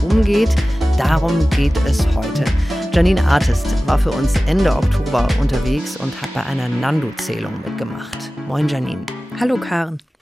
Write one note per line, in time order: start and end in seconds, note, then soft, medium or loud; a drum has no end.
0.00 3.84 E4 medium
0.10 0.26 C#2 loud
0.10 1.97 C#3 medium
0.10 0.23 E3 loud
0.10 0.23 A3 loud
0.10 1.97 A3 medium
0.10 0.23 C#4 loud
0.10 0.25 E4 loud
0.10 0.23 E4 loud
0.10 0.22 A4 loud
0.10 0.21 C#5 loud
0.10 kick loud
0.10 closed hi-hat medium
0.10 shaker medium
0.22 muted clean electric guitar stroke medium
0.22 shaker medium
0.34 0.47 E3 medium
0.34 0.47 A3 medium
0.34 0.47 C#4 medium
0.34 0.46 E4 medium
0.34 0.44 E4 medium
0.34 0.47 F#4 medium
0.34 0.45 A4 medium
0.34 0.44 C#5 medium
0.34 0.43 E5 medium
0.34 clap medium
0.34 open hi-hat medium
0.34 shaker medium
0.45 0.62 C#2 loud
0.45 0.58 E4 soft
0.45 0.58 A4 medium
0.45 0.57 C#5 medium
0.45 shaker medium
0.57 0.70 E3 medium
0.57 0.70 A3 medium
0.57 0.70 C#4 medium
0.57 0.70 E4 loud
0.57 kick loud
0.57 clap loud
0.57 clap medium
0.57 closed hi-hat medium
0.57 shaker medium
0.69 muted clean electric guitar stroke medium
0.69 shaker medium
0.81 0.97 C#2 loud
0.81 0.94 E3 medium
0.81 0.94 A3 medium
0.81 0.94 C#4 medium
0.81 0.96 E4 loud
0.81 0.94 E4 medium
0.81 0.91 F#4 medium
0.81 0.92 A4 loud
0.81 0.92 C#5 loud
0.81 0.91 F#5 medium
0.81 open hi-hat medium
0.81 shaker medium
0.93 muted clean electric guitar stroke soft
0.93 shaker loud
1.05 1.21 C#3 loud
1.05 1.17 E3 loud
1.05 1.17 A3 medium
1.05 1.18 C#4 medium
1.05 1.18 E4 loud
1.05 1.24 E4 medium
1.05 1.24 E5 medium
1.05 muted clean electric guitar stroke soft
1.05 kick loud
1.05 closed hi-hat medium
1.05 shaker medium
1.16 1.27 E4 medium
1.16 1.28 A4 medium
1.16 1.28 C#5 medium
1.16 shaker medium
1.28 1.41 E3 medium
1.28 1.41 A3 medium
1.28 1.41 C#4 medium
1.28 1.38 C#4 medium
1.28 1.43 E4 medium
1.28 1.41 F#4 medium
1.28 1.40 A4 medium
1.28 1.38 C#5 medium
1.28 1.39 C#5 loud
1.28 open hi-hat medium
1.28 shaker medium
1.40 1.48 C#2 loud
1.40 muted clean electric guitar stroke soft
1.40 shaker medium
1.52 1.65 E3 medium
1.52 1.65 A3 medium
1.52 1.62 B3 medium
1.52 1.65 C#4 medium
1.52 1.65 G4 medium
1.52 1.61 B4 medium
1.52 kick loud
1.52 clap medium
1.52 clap loud
1.52 closed hi-hat medium
1.52 shaker medium
1.64 1.72 C#2 medium
1.64 muted clean electric guitar stroke medium
1.64 shaker medium
1.75 1.84 B1 loud
1.75 1.88 E3 medium
1.75 1.88 A3 medium
1.75 1.86 A3 medium
1.75 1.88 C#4 medium
1.75 1.91 E4 medium
1.75 1.88 E4 medium
1.75 1.85 A4 medium
1.75 1.87 A4 loud
1.75 1.86 C#5 medium
1.75 open hi-hat medium
1.75 shaker medium
1.87 1.95 C#2 medium
1.87 muted clean electric guitar stroke medium
1.87 shaker medium
1.99 2.15 D2 loud
1.99 2.12 F#3 loud
1.99 3.86 F#3 medium
1.99 2.12 A3 loud
1.99 5.73 D4 medium
1.99 2.12 D4 loud
1.99 2.14 E4 medium
1.99 2.12 E4 loud
1.99 2.11 F#4 loud
1.99 2.10 D5 loud
1.99 kick loud
1.99 closed hi-hat medium
1.99 shaker medium
2.11 muted clean electric guitar stroke soft
2.11 shaker medium
2.23 2.35 F#3 medium
2.23 2.36 A3 medium
2.23 2.36 D4 medium
2.23 2.33 D4 medium
2.23 2.35 E4 medium
2.23 2.36 F#4 medium
2.23 2.34 F#4 medium
2.23 2.32 D5 medium
2.23 2.33 D5 medium
2.23 clap medium
2.23 open hi-hat medium
2.23 shaker medium
2.34 2.43 D3 loud
2.34 2.47 E4 medium
2.34 2.47 F#4 medium
2.34 2.46 D5 medium
2.34 shaker medium
2.46 2.62 D2 medium
2.46 2.59 F#3 loud
2.46 2.59 A3 medium
2.46 2.59 D4 medium
2.46 2.59 E4 loud
2.46 kick loud
2.46 clap loud
2.46 closed hi-hat medium
2.46 shaker medium
2.58 muted clean electric guitar stroke soft
2.58 shaker medium
2.70 2.83 F#3 medium
2.70 2.83 A3 medium
2.70 2.83 D4 medium
2.70 2.85 E4 medium
2.70 2.83 E4 medium
2.70 2.80 E4 medium
2.70 2.82 F#4 medium
2.70 2.81 D5 loud
2.70 2.80 E5 medium
2.70 open hi-hat medium
2.70 shaker medium
2.82 muted clean electric guitar stroke medium
2.82 shaker loud
2.93 3.09 D2 loud
2.93 3.06 F#3 loud
2.93 3.06 A3 loud
2.93 3.06 D4 medium
2.93 3.07 E4 loud
2.93 muted clean electric guitar stroke soft
2.93 kick loud
2.93 closed hi-hat medium
2.93 shaker medium
3.05 3.15 D4 medium
3.05 3.15 D5 medium
3.05 muted clean electric guitar stroke soft
3.05 shaker medium
3.17 3.33 D2 loud
3.17 3.30 F#3 medium
3.17 3.30 A3 medium
3.17 3.30 D4 medium
3.17 3.32 E4 loud
3.17 3.30 E4 medium
3.17 3.29 F#4 loud
3.17 3.28 D5 loud
3.17 open hi-hat medium
3.17 shaker medium
3.29 3.39 E4 medium
3.29 3.39 E5 medium
3.29 muted clean electric guitar stroke medium
3.29 shaker medium
3.41 3.57 E2 loud
3.41 3.54 F#3 medium
3.41 3.54 A3 medium
3.41 3.54 D4 medium
3.41 3.54 E4 medium
3.41 muted clean electric guitar stroke soft
3.41 kick loud
3.41 clap medium
3.41 clap loud
3.41 closed hi-hat medium
3.41 shaker medium
3.52 3.63 E4 medium
3.52 3.64 F#4 medium
3.52 3.64 D5 medium
3.52 shaker medium
3.64 3.80 F#1 loud
3.64 3.77 F#3 medium
3.64 3.77 A3 medium
3.64 3.77 D4 medium
3.64 3.76 E4 medium
3.64 3.77 E4 loud
3.64 3.76 F#4 medium
3.64 3.75 D5 medium
3.64 open hi-hat medium
3.64 shaker medium
3.76 muted clean electric guitar stroke medium
3.76 shaker medium
3.88 4.04 G1 loud
3.88 4.01 G3 loud
3.88 5.75 G3 medium
3.88 4.01 B3 loud
3.88 4.01 D4 loud
3.88 4.03 G4 medium
3.88 4.01 G4 loud
3.88 5.75 B4 medium
3.88 4.00 B4 medium
3.88 3.99 D5 medium
3.88 kick loud
3.88 closed hi-hat medium
3.88 shaker medium
4.00 muted clean electric guitar stroke soft
4.00 shaker medium
4.11 4.24 G3 medium
4.11 4.24 B3 medium
4.11 4.25 D4 medium
4.11 4.22 D4 medium
4.11 4.23 G4 medium
4.11 4.25 G4 medium
4.11 4.23 B4 medium
4.11 4.21 D5 medium
4.11 4.22 D5 medium
4.11 clap medium
4.11 open hi-hat medium
4.11 shaker medium
4.23 4.39 G1 loud
4.23 4.36 G4 medium
4.23 4.36 B4 medium
4.23 4.35 D5 medium
4.23 shaker medium
4.35 4.48 G3 loud
4.35 4.48 B3 medium
4.35 4.48 D4 medium
4.35 4.48 G4 loud
4.35 kick loud
4.35 clap loud
4.35 clap medium
4.35 closed hi-hat medium
4.35 shaker medium
4.47 muted clean electric guitar stroke medium
4.47 shaker medium
4.59 4.75 G1 medium
4.59 4.72 G3 medium
4.59 4.72 B3 medium
4.59 4.69 B3 medium
4.59 4.72 D4 medium
4.59 4.74 G4 medium
4.59 4.72 G4 medium
4.59 4.68 B4 medium
4.59 4.70 B4 medium
4.59 4.69 D5 loud
4.59 open hi-hat medium
4.59 shaker medium
4.71 muted clean electric guitar stroke medium
4.71 shaker loud
4.82 4.98 G2 loud
4.82 4.95 G3 loud
4.82 4.95 B3 medium
4.82 4.93 B3 medium
4.82 4.95 D4 medium
4.82 4.95 G4 loud
4.82 4.92 B4 medium
4.82 muted clean electric guitar stroke soft
4.82 kick loud
4.82 closed hi-hat medium
4.82 shaker medium
4.94 5.05 G4 medium
4.94 5.05 B4 medium
4.94 5.06 D5 medium
4.94 shaker medium
5.06 5.19 G3 medium
5.06 5.19 B3 medium
5.06 5.19 D4 medium
5.06 5.21 G4 medium
5.06 5.19 A4 medium
5.06 5.18 B4 medium
5.06 5.17 D5 loud
5.06 open hi-hat medium
5.06 shaker medium
5.18 5.26 G1 medium
5.18 5.28 B3 medium
5.18 5.28 B4 medium
5.18 muted clean electric guitar stroke soft
5.18 shaker medium
5.30 5.42 G3 medium
5.30 5.40 A3 medium
5.30 5.43 B3 medium
5.30 5.43 D4 medium
5.30 5.43 G4 medium
5.30 5.39 A4 medium
5.30 muted clean electric guitar stroke soft
5.30 kick loud
5.30 clap loud
5.30 clap medium
5.30 closed hi-hat medium
5.30 shaker medium
5.41 5.50 G1 medium
5.41 muted clean electric guitar stroke soft
5.41 shaker medium
5.53 5.61 D1 medium
5.53 5.66 G3 medium
5.53 5.66 B3 medium
5.53 5.63 B3 medium
5.53 5.66 D4 medium
5.53 5.65 G4 medium
5.53 5.66 A4 medium
5.53 5.63 B4 medium
5.53 5.64 B4 medium
5.53 5.64 D5 loud
5.53 open hi-hat medium
5.53 shaker medium
5.65 5.73 E1 loud
5.65 5.78 G4 medium
5.65 5.77 B4 medium
5.65 5.77 D5 medium
5.65 shaker medium
5.77 5.90 F#3 loud
5.77 5.90 D4 medium
5.77 5.90 E4 loud
5.77 downlifter medium
6.01 6.13 F#3 medium
6.01 6.13 D4 medium
6.01 6.14 E4 medium
6.24 6.37 F#3 medium
6.24 6.37 D4 medium
6.24 6.37 E4 medium
6.24 finger snap loud
6.48 6.61 F#3 medium
6.48 6.61 D4 medium
6.48 6.61 E4 medium
6.71 6.84 F#3 loud
6.71 6.84 D4 loud
6.71 6.84 E4 loud
6.95 7.08 F#3 medium
6.95 7.08 D4 medium
6.95 7.08 E4 medium
7.19 7.32 F#3 medium
7.19 7.32 D4 medium
7.19 7.32 F#4 medium
7.19 finger snap loud
7.42 7.55 F#3 medium
7.42 7.55 D4 medium
7.42 7.55 E4 medium
7.66 7.79 C#3 loud
7.66 7.79 A3 loud
7.66 7.79 C#4 loud
7.66 7.79 E4 loud
7.90 8.02 C#3 medium
7.90 8.02 A3 medium
7.90 8.03 C#4 medium
7.90 8.03 E4 medium
8.13 8.26 C#3 medium
8.13 8.26 A3 medium
8.13 8.26 C#4 medium
8.13 8.26 E4 medium
8.13 finger snap loud
8.37 8.50 C#3 medium
8.37 8.50 A3 medium
8.37 8.50 C#4 medium
8.37 8.50 E4 medium
8.60 8.73 C#3 loud
8.60 8.73 A3 loud
8.60 8.73 C#4 loud
8.60 8.73 E4 loud
8.84 8.97 C#3 medium
8.84 8.97 A3 medium
8.84 8.97 C#4 medium
8.84 8.97 E4 loud
9.08 9.20 C#3 medium
9.08 9.21 A3 medium
9.08 9.21 C#4 medium
9.08 9.21 G4 medium
9.08 finger snap loud
9.31 9.44 C#3 medium
9.31 9.44 A3 medium
9.31 9.44 C#4 medium
9.31 9.44 E4 medium
9.55 9.68 F#3 loud
9.55 9.68 D4 loud
9.55 9.68 E4 loud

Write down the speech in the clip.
umgeht, darum geht es heute. Janine Artist war für uns Ende Oktober unterwegs und hat bei einer Nandu-Zählung mitgemacht. Moin Janine. Hallo Karen.